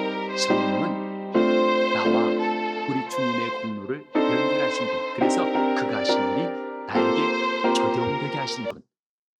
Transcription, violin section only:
0.00 0.29 A#4 medium
0.31 0.82 C5 medium
1.35 2.36 C5 loud
2.40 3.06 A4 medium
3.10 3.61 C5 medium
4.15 5.16 C5 loud
5.22 5.87 A#4 medium
5.90 6.40 D5 medium
6.95 7.96 C5 loud
7.97 8.64 A#4 medium

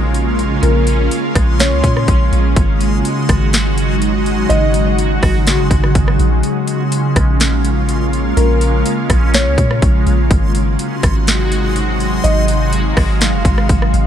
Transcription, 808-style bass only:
0.00 0.59 A#1 loud
0.63 1.09 A#1 loud
1.35 1.73 A#1 loud
1.72 1.83 C#2 loud
1.84 2.07 A#2 loud
2.08 2.31 A#1 loud
2.32 2.56 A#1 loud
2.56 3.03 G#1 loud
3.29 4.46 G#1 loud
4.50 5.20 G#1 loud
5.23 5.60 G#1 loud
5.59 5.70 F#1 loud
5.71 5.94 G#1 loud
5.95 6.18 G#1 loud
6.19 6.43 A#1 loud
7.16 8.33 A#1 loud
8.37 8.84 A#1 loud
9.10 9.48 A#1 loud
9.46 9.57 C#2 loud
9.58 9.81 A#2 loud
9.82 10.06 A#1 loud
10.07 10.30 A#1 loud
10.31 10.77 G#1 loud
11.03 12.20 G#1 loud
12.24 12.94 G#1 loud
12.97 13.35 G#1 loud
13.33 13.44 F#1 loud
13.45 13.68 G#1 loud
13.69 13.93 G#1 loud
13.94 14.06 G#1 loud

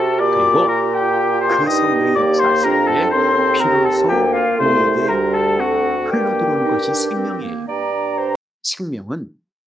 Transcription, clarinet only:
0.00 0.22 F#4 medium
0.21 0.69 G4 medium
0.70 1.65 G4 medium
1.67 2.17 D#4 medium
2.15 2.67 A#3 medium
2.65 3.13 D4 medium
3.14 3.37 C4 medium
3.38 4.09 C4 medium
4.11 4.59 A#3 medium
4.59 5.12 A3 medium
5.10 5.61 G3 medium
5.60 5.96 C4 soft
6.11 6.58 A#3 soft
6.64 6.76 D#4 medium
6.89 7.15 D4 soft
7.16 7.44 C4 soft
7.42 7.67 A#3 soft
7.68 8.20 D5 medium
8.19 8.36 C5 medium

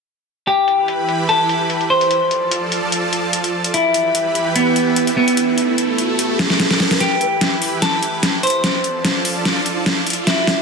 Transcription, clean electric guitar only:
0.47 1.21 G4 medium
1.29 1.83 A4 medium
1.90 3.66 C5 medium
3.74 4.48 E4 medium
4.56 5.09 B3 medium
5.17 6.93 B3 medium
7.00 7.74 G4 medium
7.82 8.36 A4 medium
8.43 10.19 C5 medium
10.27 10.62 E4 loud

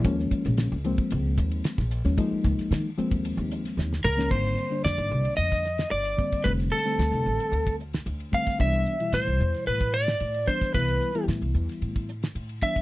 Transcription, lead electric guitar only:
4.05 4.29 A#4 medium
4.31 4.84 C5 medium
4.85 5.36 D5 medium
5.37 5.91 D#5 medium
5.91 6.47 D5 medium
6.44 6.51 B4 medium
6.72 7.75 A4 medium
8.34 8.60 F5 medium
8.61 9.15 E5 medium
9.14 9.67 C5 medium
9.67 9.95 B4 medium
9.94 10.49 D5 medium
10.47 10.74 C5 medium
10.74 11.24 B4 medium
12.63 12.82 E5 medium

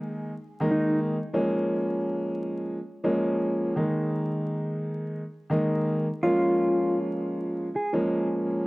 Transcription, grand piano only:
0.00 0.31 D#3 medium
0.00 0.31 G#3 medium
0.00 0.31 A#3 medium
0.00 0.31 D#4 loud
0.60 1.15 D#3 medium
0.60 1.15 G#3 medium
0.60 1.16 A#3 medium
0.60 1.16 D#4 loud
1.33 2.77 F3 medium
1.33 2.77 G#3 medium
1.33 2.77 A#3 medium
1.33 2.77 C#4 loud
3.04 3.73 F3 loud
3.04 3.73 G#3 medium
3.04 3.73 A#3 medium
3.04 3.73 C#4 loud
3.76 5.20 D#3 medium
3.76 5.21 G#3 medium
3.76 5.21 A#3 medium
3.76 5.21 D#4 loud
5.50 6.05 D#3 loud
5.50 6.05 G#3 medium
5.50 6.05 A#3 medium
5.50 6.05 D#4 loud
6.23 7.66 F3 medium
6.23 7.66 G#3 medium
6.23 7.66 A#3 medium
6.23 7.67 C#4 loud
7.93 8.62 F3 medium
7.93 8.62 G#3 medium
7.93 8.62 A#3 medium
7.93 8.63 C#4 loud

